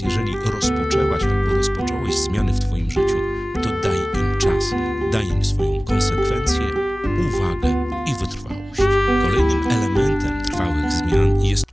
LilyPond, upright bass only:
\new Staff \with { instrumentName = "Upright bass" } { \clef bass \time 5/4 \key g \mixolydian \tempo 4 = 103 g,,4 d,4 g,,4 d,4 g,,4 | g,,4 d,4 g,,4 d,4 g,,4 | g,,4 d,8 r8 g,,4 d,4 g,,4 | g,,4 d,8 r8 g,,4 d,4 g,,4 | }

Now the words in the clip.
jeżeli rozpoczęłaś albo rozpocząłeś zmiany w Twoim życiu, to daj im czas, daj im swoją konsekwencję, uwagę i wytrwałość. Kolejnym elementem trwałych zmian jest